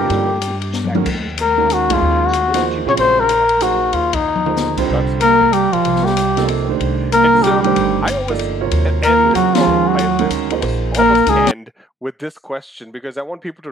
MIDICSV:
0, 0, Header, 1, 6, 480
1, 0, Start_track
1, 0, Tempo, 318810
1, 155, Time_signature, 3, 2, 24, 8
1, 17332, End_track
2, 0, Start_track
2, 0, Title_t, "Trumpet"
2, 0, Program_c, 0, 56
2, 0, Note_on_c, 0, 67, 65
2, 879, Note_off_c, 0, 67, 0
2, 2123, Note_on_c, 0, 70, 77
2, 2601, Note_on_c, 0, 66, 77
2, 2623, Note_off_c, 0, 70, 0
2, 2907, Note_on_c, 0, 65, 76
2, 2930, Note_off_c, 0, 66, 0
2, 3397, Note_on_c, 0, 66, 85
2, 3420, Note_off_c, 0, 65, 0
2, 4024, Note_off_c, 0, 66, 0
2, 4350, Note_on_c, 0, 73, 78
2, 4418, Note_off_c, 0, 73, 0
2, 4508, Note_on_c, 0, 72, 94
2, 4823, Note_on_c, 0, 70, 83
2, 4845, Note_off_c, 0, 72, 0
2, 5457, Note_on_c, 0, 66, 75
2, 5479, Note_off_c, 0, 70, 0
2, 5933, Note_on_c, 0, 65, 75
2, 5955, Note_off_c, 0, 66, 0
2, 6243, Note_on_c, 0, 63, 68
2, 6265, Note_off_c, 0, 65, 0
2, 7193, Note_off_c, 0, 63, 0
2, 7850, Note_on_c, 0, 70, 94
2, 8329, Note_on_c, 0, 67, 81
2, 8351, Note_off_c, 0, 70, 0
2, 8629, Note_on_c, 0, 65, 76
2, 8651, Note_off_c, 0, 67, 0
2, 9106, Note_on_c, 0, 67, 72
2, 9128, Note_off_c, 0, 65, 0
2, 9759, Note_off_c, 0, 67, 0
2, 10736, Note_on_c, 0, 70, 95
2, 11181, Note_on_c, 0, 67, 84
2, 11204, Note_off_c, 0, 70, 0
2, 11473, Note_off_c, 0, 67, 0
2, 11482, Note_on_c, 0, 67, 71
2, 12100, Note_off_c, 0, 67, 0
2, 13615, Note_on_c, 0, 70, 90
2, 14053, Note_off_c, 0, 70, 0
2, 14080, Note_on_c, 0, 66, 77
2, 14369, Note_on_c, 0, 65, 76
2, 14392, Note_off_c, 0, 66, 0
2, 14868, Note_on_c, 0, 66, 71
2, 14891, Note_off_c, 0, 65, 0
2, 15520, Note_off_c, 0, 66, 0
2, 16534, Note_on_c, 0, 70, 94
2, 17004, Note_on_c, 0, 68, 85
2, 17027, Note_off_c, 0, 70, 0
2, 17332, Note_off_c, 0, 68, 0
2, 17332, End_track
3, 0, Start_track
3, 0, Title_t, "Grand piano"
3, 0, Program_c, 1, 0
3, 0, Note_on_c, 1, 50, 56
3, 0, Note_on_c, 1, 55, 52
3, 0, Note_on_c, 1, 60, 55
3, 0, Note_on_c, 1, 65, 49
3, 0, Note_on_c, 1, 70, 61
3, 155, Note_on_c, 1, 53, 55
3, 160, Note_on_c, 1, 63, 51
3, 163, Note_on_c, 1, 58, 50
3, 163, Note_on_c, 1, 74, 59
3, 164, Note_on_c, 1, 69, 54
3, 401, Note_off_c, 1, 50, 0
3, 402, Note_off_c, 1, 55, 0
3, 405, Note_off_c, 1, 60, 0
3, 409, Note_off_c, 1, 65, 0
3, 409, Note_off_c, 1, 70, 0
3, 431, Note_off_c, 1, 53, 0
3, 433, Note_off_c, 1, 63, 0
3, 435, Note_off_c, 1, 58, 0
3, 435, Note_off_c, 1, 69, 0
3, 435, Note_off_c, 1, 74, 0
3, 1430, Note_on_c, 1, 51, 69
3, 1432, Note_on_c, 1, 56, 60
3, 1433, Note_on_c, 1, 61, 60
3, 1435, Note_on_c, 1, 66, 61
3, 1439, Note_on_c, 1, 70, 71
3, 1582, Note_off_c, 1, 51, 0
3, 1583, Note_off_c, 1, 56, 0
3, 1584, Note_off_c, 1, 61, 0
3, 1585, Note_off_c, 1, 66, 0
3, 1587, Note_off_c, 1, 70, 0
3, 2376, Note_on_c, 1, 51, 63
3, 2381, Note_on_c, 1, 66, 57
3, 2384, Note_on_c, 1, 56, 54
3, 2384, Note_on_c, 1, 70, 67
3, 2385, Note_on_c, 1, 61, 54
3, 2828, Note_off_c, 1, 51, 0
3, 2831, Note_off_c, 1, 66, 0
3, 2832, Note_off_c, 1, 56, 0
3, 2832, Note_off_c, 1, 61, 0
3, 2832, Note_off_c, 1, 70, 0
3, 2860, Note_on_c, 1, 56, 60
3, 2862, Note_on_c, 1, 51, 65
3, 2869, Note_on_c, 1, 61, 60
3, 2871, Note_on_c, 1, 68, 73
3, 2872, Note_on_c, 1, 54, 56
3, 3480, Note_off_c, 1, 56, 0
3, 3481, Note_off_c, 1, 51, 0
3, 3485, Note_off_c, 1, 61, 0
3, 3486, Note_off_c, 1, 54, 0
3, 3486, Note_off_c, 1, 68, 0
3, 3821, Note_on_c, 1, 53, 67
3, 3826, Note_on_c, 1, 58, 56
3, 3832, Note_on_c, 1, 63, 62
3, 3833, Note_on_c, 1, 68, 57
3, 3837, Note_on_c, 1, 72, 70
3, 4271, Note_off_c, 1, 53, 0
3, 4273, Note_off_c, 1, 58, 0
3, 4276, Note_off_c, 1, 63, 0
3, 4277, Note_off_c, 1, 68, 0
3, 4279, Note_off_c, 1, 72, 0
3, 4309, Note_on_c, 1, 49, 64
3, 4313, Note_on_c, 1, 54, 62
3, 4318, Note_on_c, 1, 60, 56
3, 4319, Note_on_c, 1, 65, 61
3, 4320, Note_on_c, 1, 68, 70
3, 4925, Note_off_c, 1, 49, 0
3, 4927, Note_off_c, 1, 54, 0
3, 4929, Note_off_c, 1, 60, 0
3, 4930, Note_off_c, 1, 65, 0
3, 4930, Note_off_c, 1, 68, 0
3, 5434, Note_on_c, 1, 54, 54
3, 5437, Note_on_c, 1, 58, 46
3, 5441, Note_on_c, 1, 68, 48
3, 5444, Note_on_c, 1, 63, 48
3, 5445, Note_on_c, 1, 72, 58
3, 6160, Note_off_c, 1, 54, 0
3, 6162, Note_off_c, 1, 58, 0
3, 6163, Note_off_c, 1, 68, 0
3, 6165, Note_off_c, 1, 63, 0
3, 6166, Note_off_c, 1, 72, 0
3, 6718, Note_on_c, 1, 53, 50
3, 6718, Note_on_c, 1, 58, 44
3, 6719, Note_on_c, 1, 63, 47
3, 6722, Note_on_c, 1, 68, 47
3, 6726, Note_on_c, 1, 72, 54
3, 7160, Note_off_c, 1, 53, 0
3, 7160, Note_off_c, 1, 58, 0
3, 7160, Note_off_c, 1, 63, 0
3, 7162, Note_off_c, 1, 68, 0
3, 7164, Note_off_c, 1, 72, 0
3, 7189, Note_on_c, 1, 50, 69
3, 7193, Note_on_c, 1, 55, 65
3, 7196, Note_on_c, 1, 60, 61
3, 7199, Note_on_c, 1, 65, 62
3, 7202, Note_on_c, 1, 72, 79
3, 7805, Note_off_c, 1, 50, 0
3, 7807, Note_off_c, 1, 55, 0
3, 7809, Note_off_c, 1, 60, 0
3, 7810, Note_off_c, 1, 65, 0
3, 7812, Note_off_c, 1, 72, 0
3, 9585, Note_on_c, 1, 48, 65
3, 9592, Note_on_c, 1, 53, 59
3, 9599, Note_on_c, 1, 63, 61
3, 9600, Note_on_c, 1, 58, 65
3, 9602, Note_on_c, 1, 69, 70
3, 10033, Note_off_c, 1, 48, 0
3, 10037, Note_off_c, 1, 53, 0
3, 10041, Note_off_c, 1, 58, 0
3, 10041, Note_off_c, 1, 63, 0
3, 10042, Note_off_c, 1, 69, 0
3, 10075, Note_on_c, 1, 51, 64
3, 10077, Note_on_c, 1, 57, 56
3, 10086, Note_on_c, 1, 62, 61
3, 10087, Note_on_c, 1, 67, 54
3, 10092, Note_on_c, 1, 72, 71
3, 10688, Note_off_c, 1, 51, 0
3, 10690, Note_off_c, 1, 57, 0
3, 10694, Note_off_c, 1, 62, 0
3, 10695, Note_off_c, 1, 67, 0
3, 10697, Note_off_c, 1, 72, 0
3, 11043, Note_on_c, 1, 50, 58
3, 11048, Note_on_c, 1, 55, 50
3, 11053, Note_on_c, 1, 65, 50
3, 11054, Note_on_c, 1, 60, 50
3, 11059, Note_on_c, 1, 70, 58
3, 11482, Note_off_c, 1, 50, 0
3, 11485, Note_off_c, 1, 55, 0
3, 11488, Note_off_c, 1, 60, 0
3, 11488, Note_off_c, 1, 65, 0
3, 11491, Note_off_c, 1, 70, 0
3, 11513, Note_on_c, 1, 51, 67
3, 11515, Note_on_c, 1, 57, 58
3, 11516, Note_on_c, 1, 62, 62
3, 11522, Note_on_c, 1, 67, 60
3, 11527, Note_on_c, 1, 72, 77
3, 12128, Note_off_c, 1, 51, 0
3, 12128, Note_off_c, 1, 57, 0
3, 12129, Note_off_c, 1, 62, 0
3, 12132, Note_off_c, 1, 67, 0
3, 12135, Note_off_c, 1, 72, 0
3, 12487, Note_on_c, 1, 53, 61
3, 12492, Note_on_c, 1, 58, 50
3, 12498, Note_on_c, 1, 63, 57
3, 12501, Note_on_c, 1, 69, 56
3, 12501, Note_on_c, 1, 74, 66
3, 12925, Note_off_c, 1, 53, 0
3, 12927, Note_off_c, 1, 58, 0
3, 12930, Note_off_c, 1, 63, 0
3, 12932, Note_off_c, 1, 69, 0
3, 12932, Note_off_c, 1, 74, 0
3, 12946, Note_on_c, 1, 54, 61
3, 12958, Note_on_c, 1, 48, 57
3, 12959, Note_on_c, 1, 65, 58
3, 12962, Note_on_c, 1, 73, 70
3, 12963, Note_on_c, 1, 70, 61
3, 13564, Note_off_c, 1, 54, 0
3, 13570, Note_off_c, 1, 48, 0
3, 13570, Note_off_c, 1, 65, 0
3, 13572, Note_off_c, 1, 70, 0
3, 13572, Note_off_c, 1, 73, 0
3, 13911, Note_on_c, 1, 49, 52
3, 13913, Note_on_c, 1, 60, 49
3, 13915, Note_on_c, 1, 54, 48
3, 13921, Note_on_c, 1, 65, 48
3, 13926, Note_on_c, 1, 68, 63
3, 14356, Note_off_c, 1, 49, 0
3, 14358, Note_off_c, 1, 54, 0
3, 14358, Note_off_c, 1, 60, 0
3, 14361, Note_off_c, 1, 65, 0
3, 14364, Note_off_c, 1, 68, 0
3, 14391, Note_on_c, 1, 51, 71
3, 14398, Note_on_c, 1, 61, 66
3, 14400, Note_on_c, 1, 56, 62
3, 14401, Note_on_c, 1, 65, 64
3, 14409, Note_on_c, 1, 68, 79
3, 15007, Note_off_c, 1, 51, 0
3, 15010, Note_off_c, 1, 61, 0
3, 15011, Note_off_c, 1, 56, 0
3, 15011, Note_off_c, 1, 65, 0
3, 15015, Note_off_c, 1, 68, 0
3, 15345, Note_on_c, 1, 51, 64
3, 15351, Note_on_c, 1, 61, 59
3, 15352, Note_on_c, 1, 56, 63
3, 15355, Note_on_c, 1, 70, 74
3, 15357, Note_on_c, 1, 66, 61
3, 15793, Note_off_c, 1, 51, 0
3, 15796, Note_off_c, 1, 61, 0
3, 15797, Note_off_c, 1, 56, 0
3, 15798, Note_off_c, 1, 70, 0
3, 15799, Note_off_c, 1, 66, 0
3, 15822, Note_on_c, 1, 53, 56
3, 15826, Note_on_c, 1, 58, 55
3, 15826, Note_on_c, 1, 63, 58
3, 15829, Note_on_c, 1, 68, 57
3, 15832, Note_on_c, 1, 72, 64
3, 16442, Note_off_c, 1, 53, 0
3, 16444, Note_off_c, 1, 58, 0
3, 16444, Note_off_c, 1, 63, 0
3, 16445, Note_off_c, 1, 68, 0
3, 16447, Note_off_c, 1, 72, 0
3, 16957, Note_on_c, 1, 51, 52
3, 16964, Note_on_c, 1, 56, 45
3, 16967, Note_on_c, 1, 61, 42
3, 16971, Note_on_c, 1, 66, 44
3, 16975, Note_on_c, 1, 70, 55
3, 17332, Note_off_c, 1, 51, 0
3, 17332, Note_off_c, 1, 56, 0
3, 17332, Note_off_c, 1, 61, 0
3, 17332, Note_off_c, 1, 66, 0
3, 17332, Note_off_c, 1, 70, 0
3, 17332, End_track
4, 0, Start_track
4, 0, Title_t, "Bass clarinet"
4, 0, Program_c, 2, 71
4, 7848, Note_on_c, 2, 58, 74
4, 8319, Note_on_c, 2, 55, 68
4, 8341, Note_off_c, 2, 58, 0
4, 8609, Note_on_c, 2, 53, 70
4, 8632, Note_off_c, 2, 55, 0
4, 9092, Note_on_c, 2, 55, 62
4, 9115, Note_off_c, 2, 53, 0
4, 9752, Note_off_c, 2, 55, 0
4, 10724, Note_on_c, 2, 58, 70
4, 11183, Note_on_c, 2, 55, 67
4, 11205, Note_off_c, 2, 58, 0
4, 11467, Note_off_c, 2, 55, 0
4, 11476, Note_on_c, 2, 55, 67
4, 12097, Note_off_c, 2, 55, 0
4, 13611, Note_on_c, 2, 58, 70
4, 14051, Note_off_c, 2, 58, 0
4, 14079, Note_on_c, 2, 54, 68
4, 14386, Note_on_c, 2, 53, 69
4, 14409, Note_off_c, 2, 54, 0
4, 14854, Note_on_c, 2, 54, 64
4, 14877, Note_off_c, 2, 53, 0
4, 15513, Note_off_c, 2, 54, 0
4, 16512, Note_on_c, 2, 58, 80
4, 16973, Note_on_c, 2, 56, 72
4, 16996, Note_off_c, 2, 58, 0
4, 17273, Note_on_c, 2, 54, 69
4, 17296, Note_off_c, 2, 56, 0
4, 17332, Note_off_c, 2, 54, 0
4, 17332, End_track
5, 0, Start_track
5, 0, Title_t, "Upright bass"
5, 0, Program_c, 3, 32
5, 143, Note_on_c, 3, 43, 77
5, 1529, Note_off_c, 3, 43, 0
5, 1590, Note_on_c, 3, 39, 73
5, 2973, Note_off_c, 3, 39, 0
5, 3029, Note_on_c, 3, 39, 78
5, 4238, Note_off_c, 3, 39, 0
5, 4301, Note_on_c, 3, 46, 65
5, 4463, Note_off_c, 3, 46, 0
5, 4484, Note_on_c, 3, 34, 76
5, 5860, Note_off_c, 3, 34, 0
5, 5915, Note_on_c, 3, 39, 77
5, 7296, Note_off_c, 3, 39, 0
5, 7359, Note_on_c, 3, 36, 75
5, 8564, Note_off_c, 3, 36, 0
5, 8613, Note_on_c, 3, 35, 62
5, 8779, Note_off_c, 3, 35, 0
5, 8799, Note_on_c, 3, 36, 75
5, 10178, Note_off_c, 3, 36, 0
5, 10231, Note_on_c, 3, 36, 72
5, 11614, Note_off_c, 3, 36, 0
5, 11690, Note_on_c, 3, 31, 77
5, 13064, Note_off_c, 3, 31, 0
5, 13122, Note_on_c, 3, 39, 75
5, 14020, Note_off_c, 3, 39, 0
5, 14069, Note_on_c, 3, 40, 68
5, 14519, Note_off_c, 3, 40, 0
5, 14556, Note_on_c, 3, 39, 76
5, 15456, Note_off_c, 3, 39, 0
5, 15505, Note_on_c, 3, 38, 66
5, 15957, Note_off_c, 3, 38, 0
5, 15994, Note_on_c, 3, 34, 78
5, 16895, Note_off_c, 3, 34, 0
5, 16953, Note_on_c, 3, 37, 66
5, 17332, Note_off_c, 3, 37, 0
5, 17332, End_track
6, 0, Start_track
6, 0, Title_t, "Drums"
6, 149, Note_on_c, 9, 51, 51
6, 299, Note_off_c, 9, 51, 0
6, 626, Note_on_c, 9, 44, 48
6, 626, Note_on_c, 9, 51, 59
6, 776, Note_off_c, 9, 44, 0
6, 776, Note_off_c, 9, 51, 0
6, 928, Note_on_c, 9, 51, 40
6, 1078, Note_off_c, 9, 51, 0
6, 1104, Note_on_c, 9, 44, 42
6, 1107, Note_on_c, 9, 38, 37
6, 1255, Note_off_c, 9, 44, 0
6, 1258, Note_off_c, 9, 38, 0
6, 1267, Note_on_c, 9, 48, 49
6, 1418, Note_off_c, 9, 48, 0
6, 1427, Note_on_c, 9, 48, 72
6, 1577, Note_off_c, 9, 48, 0
6, 1590, Note_on_c, 9, 36, 61
6, 1592, Note_on_c, 9, 49, 61
6, 1741, Note_off_c, 9, 36, 0
6, 1742, Note_off_c, 9, 49, 0
6, 2072, Note_on_c, 9, 44, 50
6, 2072, Note_on_c, 9, 51, 61
6, 2222, Note_off_c, 9, 44, 0
6, 2222, Note_off_c, 9, 51, 0
6, 2558, Note_on_c, 9, 44, 53
6, 2558, Note_on_c, 9, 51, 55
6, 2709, Note_off_c, 9, 44, 0
6, 2709, Note_off_c, 9, 51, 0
6, 2860, Note_on_c, 9, 36, 74
6, 2861, Note_on_c, 9, 51, 69
6, 3011, Note_off_c, 9, 36, 0
6, 3011, Note_off_c, 9, 51, 0
6, 3513, Note_on_c, 9, 44, 51
6, 3513, Note_on_c, 9, 51, 53
6, 3663, Note_off_c, 9, 44, 0
6, 3663, Note_off_c, 9, 51, 0
6, 3824, Note_on_c, 9, 51, 62
6, 3827, Note_on_c, 9, 38, 36
6, 3974, Note_off_c, 9, 51, 0
6, 3977, Note_off_c, 9, 38, 0
6, 4476, Note_on_c, 9, 51, 58
6, 4626, Note_off_c, 9, 51, 0
6, 4953, Note_on_c, 9, 44, 52
6, 4953, Note_on_c, 9, 51, 60
6, 5104, Note_off_c, 9, 44, 0
6, 5104, Note_off_c, 9, 51, 0
6, 5255, Note_on_c, 9, 51, 43
6, 5406, Note_off_c, 9, 51, 0
6, 5429, Note_on_c, 9, 44, 54
6, 5429, Note_on_c, 9, 51, 61
6, 5579, Note_off_c, 9, 44, 0
6, 5579, Note_off_c, 9, 51, 0
6, 5913, Note_on_c, 9, 51, 49
6, 6064, Note_off_c, 9, 51, 0
6, 6219, Note_on_c, 9, 51, 66
6, 6224, Note_on_c, 9, 36, 70
6, 6370, Note_off_c, 9, 51, 0
6, 6375, Note_off_c, 9, 36, 0
6, 6558, Note_on_c, 9, 48, 49
6, 6708, Note_off_c, 9, 48, 0
6, 6717, Note_on_c, 9, 47, 68
6, 6868, Note_off_c, 9, 47, 0
6, 6876, Note_on_c, 9, 44, 55
6, 6879, Note_on_c, 9, 38, 47
6, 7027, Note_off_c, 9, 44, 0
6, 7030, Note_off_c, 9, 38, 0
6, 7187, Note_on_c, 9, 36, 73
6, 7189, Note_on_c, 9, 49, 67
6, 7338, Note_off_c, 9, 36, 0
6, 7339, Note_off_c, 9, 49, 0
6, 7838, Note_on_c, 9, 44, 47
6, 7838, Note_on_c, 9, 51, 61
6, 7989, Note_off_c, 9, 44, 0
6, 7989, Note_off_c, 9, 51, 0
6, 8151, Note_on_c, 9, 36, 45
6, 8301, Note_off_c, 9, 36, 0
6, 8324, Note_on_c, 9, 44, 45
6, 8324, Note_on_c, 9, 51, 55
6, 8475, Note_off_c, 9, 44, 0
6, 8475, Note_off_c, 9, 51, 0
6, 8628, Note_on_c, 9, 51, 42
6, 8779, Note_off_c, 9, 51, 0
6, 8805, Note_on_c, 9, 51, 51
6, 8956, Note_off_c, 9, 51, 0
6, 8972, Note_on_c, 9, 38, 27
6, 9123, Note_off_c, 9, 38, 0
6, 9129, Note_on_c, 9, 38, 39
6, 9279, Note_off_c, 9, 38, 0
6, 9285, Note_on_c, 9, 44, 54
6, 9285, Note_on_c, 9, 51, 62
6, 9435, Note_off_c, 9, 44, 0
6, 9435, Note_off_c, 9, 51, 0
6, 9591, Note_on_c, 9, 51, 43
6, 9594, Note_on_c, 9, 38, 34
6, 9742, Note_off_c, 9, 51, 0
6, 9745, Note_off_c, 9, 38, 0
6, 9763, Note_on_c, 9, 51, 51
6, 9914, Note_off_c, 9, 51, 0
6, 10245, Note_on_c, 9, 51, 47
6, 10396, Note_off_c, 9, 51, 0
6, 10723, Note_on_c, 9, 44, 59
6, 10723, Note_on_c, 9, 51, 63
6, 10873, Note_off_c, 9, 44, 0
6, 10873, Note_off_c, 9, 51, 0
6, 11198, Note_on_c, 9, 44, 46
6, 11198, Note_on_c, 9, 51, 57
6, 11349, Note_off_c, 9, 44, 0
6, 11349, Note_off_c, 9, 51, 0
6, 11507, Note_on_c, 9, 51, 42
6, 11657, Note_off_c, 9, 51, 0
6, 11685, Note_on_c, 9, 51, 51
6, 11836, Note_off_c, 9, 51, 0
6, 12158, Note_on_c, 9, 44, 58
6, 12158, Note_on_c, 9, 51, 65
6, 12308, Note_off_c, 9, 44, 0
6, 12308, Note_off_c, 9, 51, 0
6, 12468, Note_on_c, 9, 51, 41
6, 12619, Note_off_c, 9, 51, 0
6, 12635, Note_on_c, 9, 51, 47
6, 12786, Note_off_c, 9, 51, 0
6, 13120, Note_on_c, 9, 51, 53
6, 13271, Note_off_c, 9, 51, 0
6, 13600, Note_on_c, 9, 44, 52
6, 13600, Note_on_c, 9, 51, 58
6, 13751, Note_off_c, 9, 44, 0
6, 13751, Note_off_c, 9, 51, 0
6, 14078, Note_on_c, 9, 44, 48
6, 14078, Note_on_c, 9, 51, 55
6, 14229, Note_off_c, 9, 44, 0
6, 14229, Note_off_c, 9, 51, 0
6, 14377, Note_on_c, 9, 51, 60
6, 14380, Note_on_c, 9, 38, 74
6, 14528, Note_off_c, 9, 51, 0
6, 14531, Note_off_c, 9, 38, 0
6, 15036, Note_on_c, 9, 44, 56
6, 15036, Note_on_c, 9, 51, 59
6, 15187, Note_off_c, 9, 44, 0
6, 15187, Note_off_c, 9, 51, 0
6, 15338, Note_on_c, 9, 51, 42
6, 15489, Note_off_c, 9, 51, 0
6, 15515, Note_on_c, 9, 44, 46
6, 15515, Note_on_c, 9, 51, 56
6, 15666, Note_off_c, 9, 44, 0
6, 15666, Note_off_c, 9, 51, 0
6, 15814, Note_on_c, 9, 51, 42
6, 15965, Note_off_c, 9, 51, 0
6, 15992, Note_on_c, 9, 51, 50
6, 16143, Note_off_c, 9, 51, 0
6, 16478, Note_on_c, 9, 44, 51
6, 16478, Note_on_c, 9, 51, 66
6, 16629, Note_off_c, 9, 44, 0
6, 16629, Note_off_c, 9, 51, 0
6, 16788, Note_on_c, 9, 51, 41
6, 16938, Note_off_c, 9, 51, 0
6, 16961, Note_on_c, 9, 44, 46
6, 16961, Note_on_c, 9, 51, 59
6, 17112, Note_off_c, 9, 44, 0
6, 17112, Note_off_c, 9, 51, 0
6, 17267, Note_on_c, 9, 51, 62
6, 17270, Note_on_c, 9, 38, 70
6, 17332, Note_off_c, 9, 38, 0
6, 17332, Note_off_c, 9, 51, 0
6, 17332, End_track
0, 0, End_of_file